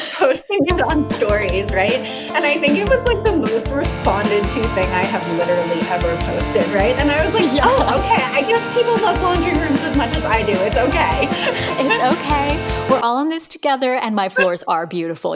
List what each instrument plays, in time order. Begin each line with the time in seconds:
0.70 clean electric guitar A3 F4, kick, closed hi-hat
0.90 clean electric guitar A3, kick, closed hi-hat
1.10 clean electric guitar D4, snare, closed hi-hat
1.29 clean electric guitar F4, kick, snare, closed hi-hat
1.49 clean electric guitar A3, kick, closed hi-hat
1.68 clean electric guitar C4, kick, closed hi-hat
1.78 clean electric guitar D4
1.88 clean electric guitar A3, snare, closed hi-hat
2.08 clean electric guitar C4, closed hi-hat
2.19 clean electric guitar D4
2.28 clean electric guitar A3 F4, closed hi-hat
2.48 clean electric guitar A3, closed hi-hat
2.67 clean electric guitar D4, snare, closed hi-hat
2.87 clean electric guitar F4, kick, closed hi-hat
3.06 clean electric guitar A3, kick, closed hi-hat
3.26 clean electric guitar D4, kick, closed hi-hat
3.46 clean electric guitar A3, snare, closed hi-hat
3.66 clean electric guitar D4, kick, closed hi-hat
3.84 overdriven electric guitar A#2 D3 F3 A#3 D4 A4, clean electric guitar F3, kick, closed hi-hat
4.03 overdriven electric guitar F3 A#3 D4 A4, clean electric guitar A3, kick, closed hi-hat
4.23 overdriven electric guitar F3 A#3 D4 A4, clean electric guitar F4, snare, closed hi-hat
4.43 overdriven electric guitar F3 A#3 D4 A4, clean electric guitar C4 G4, kick, snare, closed hi-hat
4.55 clean electric guitar D4
4.63 overdriven electric guitar A#2 D3 F3 A#3 D4 A4, clean electric guitar A3 F4, kick, closed hi-hat
4.82 overdriven electric guitar F3 A#3 D4 A4, clean electric guitar F4 A4, kick, closed hi-hat
5.02 overdriven electric guitar F3 A#3 D4 A4, clean electric guitar D4 A#4, snare, closed hi-hat
5.21 overdriven electric guitar F3 A#3 D4 A4, clean electric guitar A3, closed hi-hat
5.41 overdriven electric guitar A#2 D3 F3 A#3 D4 A4, clean electric guitar F3 A#4, closed hi-hat
5.61 overdriven electric guitar F3 A#3 D4 A4, clean electric guitar A3, closed hi-hat
5.80 overdriven electric guitar F3 A#3 D4 A4, clean electric guitar F4 A4, snare, closed hi-hat
6.00 overdriven electric guitar F3 A#3 D4 A4, clean electric guitar D4 F4, kick, closed hi-hat
6.19 overdriven electric guitar A#2 D3 F3 A#3 D4 A4, clean electric guitar A3, kick, closed hi-hat
6.39 overdriven electric guitar F3 A#3 D4 A4, clean electric guitar D4 F4, kick, closed hi-hat
6.59 overdriven electric guitar F3 A#3 D4 A4, clean electric guitar D4, snare, closed hi-hat
6.79 overdriven electric guitar F3 A#3 D4 A4, clean electric guitar A3, kick, closed hi-hat
6.97 overdriven electric guitar C3 G3 A#3 D#4, clean electric guitar D#3 D#4, kick, closed hi-hat
7.02 overdriven electric guitar G4
7.19 clean electric guitar A#3, overdriven electric guitar A#3 D#4 G4, kick, closed hi-hat
7.36 overdriven electric guitar G3 A#3, clean electric guitar D#4 G4, snare, closed hi-hat
7.41 overdriven electric guitar D#4 G4
7.58 overdriven electric guitar A#3 D#4 G4, clean electric guitar C4, kick, closed hi-hat
7.76 overdriven electric guitar C3 G3 A#3 D#4 G4, clean electric guitar A#3 G4, kick, closed hi-hat
7.96 overdriven electric guitar A#3 D#4 G4, clean electric guitar G4, kick, closed hi-hat
8.15 overdriven electric guitar G3 A#3 D#4, clean electric guitar C4 G4, snare, closed hi-hat
8.20 overdriven electric guitar G4
8.36 clean electric guitar A#3, overdriven electric guitar A#3 D#4 G4, closed hi-hat
8.54 overdriven electric guitar C3 G3 A#3 G4, clean electric guitar D#3 A#4, closed hi-hat
8.58 overdriven electric guitar D#4
8.76 clean electric guitar A#3, overdriven electric guitar A#3 D#4 G4, closed hi-hat
8.95 overdriven electric guitar G3 A#3 D#4 G4, clean electric guitar G4 A#4, snare, closed hi-hat
9.14 overdriven electric guitar A#3 D#4 G4, clean electric guitar C4, kick, closed hi-hat
9.33 overdriven electric guitar C3 G3 A#3 D#4 G4, clean electric guitar A#3 G4, kick, closed hi-hat
9.53 overdriven electric guitar A#3 D#4 G4, clean electric guitar D4 F4, kick, closed hi-hat
9.66 clean electric guitar G4
9.72 overdriven electric guitar G3 A#3 D#4 G4, clean electric guitar C4, snare, closed hi-hat
9.92 clean electric guitar D#3, overdriven electric guitar C4 D#4 A4, kick, closed hi-hat
10.12 clean electric guitar D#3 D#4, overdriven electric guitar F3 C4 D#4 A4, kick, closed hi-hat
10.32 clean electric guitar A3, overdriven electric guitar C4 D#4 A4, kick, closed hi-hat
10.51 overdriven electric guitar F3 C4 D#4 A4, clean electric guitar D#4 F4, snare, closed hi-hat
10.70 clean electric guitar C4, overdriven electric guitar C4 D#4 A4, kick, snare, closed hi-hat
10.91 overdriven electric guitar F3 C4 D#4 A4, clean electric guitar A3 G4, kick, closed hi-hat
11.10 overdriven electric guitar C4 D#4 A4, clean electric guitar F4, kick, closed hi-hat
11.30 overdriven electric guitar F3 C4 D#4 A4, clean electric guitar C4 F4, snare, closed hi-hat
11.48 clean electric guitar A3, overdriven electric guitar C4 D#4 A4, closed hi-hat
11.69 clean electric guitar D#3 C5, overdriven electric guitar F3 C4 D#4 A4, closed hi-hat
11.89 clean electric guitar A3, overdriven electric guitar C4 D#4 A4, closed hi-hat
12.08 overdriven electric guitar F3 C4 D#4 A4, clean electric guitar F4, snare, closed hi-hat
12.28 clean electric guitar C4 A4, overdriven electric guitar C4 D#4 A4, kick, closed hi-hat
12.48 overdriven electric guitar F3 C4 D#4 A4, clean electric guitar A3 A4, kick, closed hi-hat
12.68 overdriven electric guitar C4 D#4 A4, clean electric guitar F4, kick, closed hi-hat
12.88 overdriven electric guitar F3 C4 D#4 A4, clean electric guitar C4, snare, closed hi-hat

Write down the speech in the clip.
posting it on stories, right? And I think it mm-hmm. was like the most responded to thing I have literally ever posted, right? And I was like, yeah. oh, okay, I guess people love laundry rooms as much as I do. It's okay. it's okay. We're all in this together, and my floors are beautiful.